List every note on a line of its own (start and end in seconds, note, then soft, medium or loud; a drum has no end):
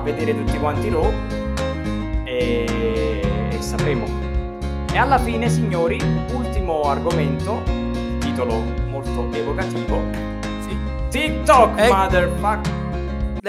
0.00 0.15 A#2 loud
0.07 0.19 C#4 soft
0.07 0.19 F4 medium
0.07 0.19 C5 medium
0.19 0.55 G#2 medium
0.19 0.46 A#3 medium
0.19 0.47 C#4 medium
0.19 0.47 F4 medium
0.19 0.47 C5 medium
0.19 tambourine medium
0.47 0.75 A#2 medium
0.47 0.73 A#3 medium
0.47 0.74 C#4 medium
0.47 0.75 F4 medium
0.47 0.76 C5 medium
0.47 kick loud
0.47 snare medium
0.62 0.72 F#2 medium
0.62 high tom medium
0.74 0.97 F#1 medium
0.74 0.90 A#3 medium
0.74 0.90 C#4 medium
0.74 0.90 F4 medium
0.74 0.88 C5 medium
0.74 mid tom medium
0.90 1.03 C#4 soft
0.90 1.03 F4 soft
0.90 1.02 C5 medium
0.90 floor tom medium
1.02 1.38 G#1 medium
1.02 1.29 G#3 medium
1.02 1.30 C4 medium
1.02 1.29 D#4 medium
1.02 1.30 C5 medium
1.02 kick loud
1.30 1.56 G#3 medium
1.30 1.57 C4 medium
1.30 1.57 D#4 medium
1.30 1.58 C5 medium
1.30 tambourine medium
1.45 1.55 C2 medium
1.57 1.81 D#2 medium
1.57 1.73 G#3 medium
1.57 1.72 C4 medium
1.57 1.73 D#4 medium
1.57 1.71 C5 medium
1.57 clap medium
1.72 1.84 C4 soft
1.72 1.84 D#4 soft
1.72 1.85 C5 medium
1.84 2.21 G#1 medium
1.84 2.00 G#3 medium
1.84 2.00 C4 medium
1.84 2.00 D#4 medium
1.84 1.99 C5 medium
1.84 tambourine medium
2.00 2.40 C4 soft
2.00 2.39 D#4 soft
2.00 2.41 C5 medium
2.13 kick loud
2.40 2.63 G#1 medium
2.40 2.66 G#3 medium
2.40 2.67 C4 medium
2.40 2.67 D#4 medium
2.40 2.68 C5 medium
2.40 tambourine medium
2.67 2.91 A#1 medium
2.67 2.94 G#3 medium
2.67 2.95 C4 medium
2.67 2.94 D#4 medium
2.67 2.96 C5 medium
2.67 clap loud
2.95 3.18 C2 medium
2.95 3.11 G#3 medium
2.95 3.10 C4 medium
2.95 3.11 D#4 medium
2.95 3.09 C5 medium
2.95 tambourine medium
3.10 3.23 C4 soft
3.10 3.23 D#4 soft
3.10 3.23 C5 medium
3.22 3.59 C#2 loud
3.22 3.51 C#3 medium
3.22 3.51 F3 medium
3.22 3.49 G#3 medium
3.22 3.50 C#4 medium
3.22 3.50 F4 medium
3.22 3.51 C5 medium
3.22 kick loud
3.50 3.78 G#3 medium
3.50 3.78 C#4 medium
3.50 3.78 F4 medium
3.50 3.79 C5 medium
3.50 tambourine medium
3.66 3.76 C2 medium
3.78 4.01 G#1 medium
3.78 3.94 C#3 medium
3.78 3.94 F3 medium
3.78 3.94 G#3 medium
3.78 3.94 C#4 medium
3.78 3.93 F4 medium
3.78 3.93 C5 loud
3.78 clap loud
3.94 4.05 G#3 soft
3.94 4.05 C#4 soft
3.94 4.06 F4 soft
3.94 4.07 C5 medium
4.06 4.42 C2 medium
4.06 4.22 G#3 medium
4.06 4.22 C#4 medium
4.06 4.21 F4 medium
4.06 4.21 C5 medium
4.06 tambourine medium
4.22 4.60 G#3 soft
4.22 4.61 C#4 soft
4.22 4.62 F4 soft
4.22 4.62 C5 medium
4.34 kick medium
4.61 4.84 C#2 medium
4.61 4.88 G#3 medium
4.61 4.88 C#4 medium
4.61 4.89 F4 medium
4.61 4.89 C5 medium
4.61 tambourine medium
4.89 5.12 C2 medium
4.89 5.17 C#3 medium
4.89 5.17 F3 medium
4.89 5.17 G#3 medium
4.89 5.17 C#4 medium
4.89 5.18 F4 medium
4.89 5.18 C5 medium
4.89 clap medium
5.17 5.76 D#2 medium
5.17 5.33 A#3 medium
5.17 5.33 C#4 medium
5.17 5.32 F#4 medium
5.17 5.32 C#5 medium
5.17 kick loud
5.17 tambourine medium
5.33 5.45 C#4 soft
5.33 5.45 F#4 medium
5.33 5.45 C#5 medium
5.45 5.73 D#3 medium
5.45 5.71 A#3 medium
5.45 5.72 C#4 medium
5.45 5.73 F#4 medium
5.45 5.73 C#5 medium
5.72 5.99 A#3 medium
5.72 5.99 C#4 medium
5.72 6.00 F#4 medium
5.72 6.01 C#5 medium
5.72 tambourine medium
5.88 5.98 D#2 medium
6.00 6.23 A#1 medium
6.00 6.16 D#3 medium
6.00 6.16 A#3 medium
6.00 6.16 C#4 medium
6.00 6.16 F#4 medium
6.00 6.15 C#5 medium
6.00 clap medium
6.16 6.28 C#4 soft
6.16 6.29 F#4 medium
6.16 6.28 C#5 medium
6.28 6.63 C#2 medium
6.28 6.44 A#3 medium
6.28 6.44 C#4 medium
6.28 6.44 F#4 medium
6.28 6.43 C#5 medium
6.28 tambourine medium
6.44 6.83 C#4 soft
6.44 6.84 F#4 soft
6.44 6.84 C#5 medium
6.56 kick loud
6.83 7.06 D#2 medium
6.83 7.10 A#3 medium
6.83 7.11 C#4 medium
6.83 7.11 F#4 medium
6.83 7.11 C#5 medium
6.83 tambourine medium
7.11 7.34 D#2 medium
7.11 7.39 D#3 medium
7.11 7.38 A#3 medium
7.11 7.39 C#4 medium
7.11 7.40 F#4 medium
7.11 7.40 C#5 medium
7.11 clap loud
7.38 7.61 F2 medium
7.38 7.54 A#3 medium
7.38 7.55 C#4 medium
7.38 7.54 F#4 medium
7.38 7.53 C#5 medium
7.38 tambourine medium
7.54 7.66 C#4 soft
7.54 7.67 F#4 soft
7.54 7.67 C#5 medium
7.66 8.02 A#1 medium
7.66 7.94 A#2 medium
7.66 7.93 A#3 medium
7.66 7.94 C#4 medium
7.66 7.94 F4 medium
7.66 7.95 C5 medium
7.66 kick loud
7.94 8.21 A#3 medium
7.94 8.22 C#4 medium
7.94 8.22 F4 medium
7.94 8.22 C5 medium
7.94 tambourine medium
8.09 8.20 C2 medium
8.22 8.45 F2 medium
8.22 8.37 A#2 medium
8.22 8.37 A#3 medium
8.22 8.38 C#4 medium
8.22 8.37 F4 medium
8.22 8.36 C5 medium
8.22 clap medium
8.37 8.50 C#4 soft
8.37 8.50 F4 medium
8.37 8.50 C5 medium
8.49 8.72 C#2 medium
8.49 8.65 A#3 medium
8.49 8.66 C#4 medium
8.49 8.65 F4 medium
8.49 8.64 C5 medium
8.49 tambourine medium
8.65 9.05 C#4 soft
8.65 9.06 F4 soft
8.65 9.05 C5 medium
8.77 9.00 A#2 loud
8.77 kick loud
9.05 9.28 C2 medium
9.05 9.31 A#3 medium
9.05 9.32 C#4 medium
9.05 9.32 F4 medium
9.05 9.32 C5 medium
9.05 tambourine medium
9.32 9.60 A#2 medium
9.32 9.59 A#3 medium
9.32 9.60 C#4 medium
9.32 9.60 F4 medium
9.32 9.61 C5 medium
9.32 snare medium
9.48 9.58 A#1 medium
9.60 9.83 A#2 medium
9.60 9.76 A#3 medium
9.60 9.76 C#4 medium
9.60 9.75 F4 medium
9.60 9.75 C5 medium
9.60 snare medium
9.75 9.88 C#4 soft
9.75 9.88 F4 soft
9.75 9.88 C5 medium
9.75 snare medium
9.88 10.67 G#1 medium
9.88 10.14 G#3 medium
9.88 10.15 C4 medium
9.88 10.15 D#4 medium
9.88 10.16 C5 medium
9.88 kick loud
10.15 10.42 G#3 medium
10.15 10.43 C4 medium
10.15 10.42 D#4 medium
10.15 10.43 C5 medium
10.43 10.69 G#3 medium
10.43 10.71 C4 medium
10.43 10.70 D#4 medium
10.43 10.71 C5 medium
10.43 clap medium
10.70 11.17 C2 medium
10.70 10.86 G#3 medium
10.70 10.86 C4 medium
10.70 10.87 D#4 medium
10.70 10.85 C5 medium
10.86 11.14 C4 soft
10.86 11.14 D#4 soft
10.86 11.13 C5 soft
10.99 kick medium
11.14 11.27 C4 soft
11.14 11.26 D#4 soft
11.14 11.27 C5 medium
11.27 11.72 C2 medium
11.27 11.42 G#3 medium
11.27 11.42 C4 medium
11.27 11.42 D#4 medium
11.27 11.41 C5 medium
11.42 11.55 C4 soft
11.42 11.55 D#4 soft
11.42 11.54 C5 soft
11.54 11.98 G#3 medium
11.54 11.98 C4 medium
11.54 11.98 D#4 medium
11.54 11.97 C5 medium
11.54 clap medium
11.82 12.05 C2 medium
11.98 12.10 C4 soft
11.98 12.10 D#4 soft
11.98 12.10 C5 medium
12.10 12.89 C#2 medium
12.10 12.38 C#3 medium
12.10 12.38 F3 medium
12.10 12.36 G#3 medium
12.10 12.37 C#4 medium
12.10 12.37 F4 medium
12.10 12.38 C5 medium
12.10 kick loud
12.37 12.64 G#3 medium
12.37 12.64 C#4 medium
12.37 12.65 F4 medium
12.37 12.65 C5 medium
12.65 12.93 C#3 medium
12.65 12.93 F3 medium
12.65 12.91 G#3 medium
12.65 12.92 C#4 medium
12.65 12.92 F4 medium
12.65 12.93 C5 medium
12.65 clap medium
12.92 13.38 C2 medium
12.92 13.08 G#3 medium
12.92 13.08 C#4 medium
12.92 13.07 F4 medium
12.92 13.06 C5 medium
13.08 13.36 G#3 soft
13.08 13.35 C#4 soft
13.08 13.35 F4 soft
13.08 13.34 C5 medium
13.20 kick medium
13.35 13.40 C#4 soft
13.35 13.40 F4 soft
13.35 13.40 C5 medium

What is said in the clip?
vedere tutti quanti Raw e, e sapremo. E alla fine, signori, ultimo argomento, il titolo molto evocativo. Sì. TikTok, Eh. motherfuck,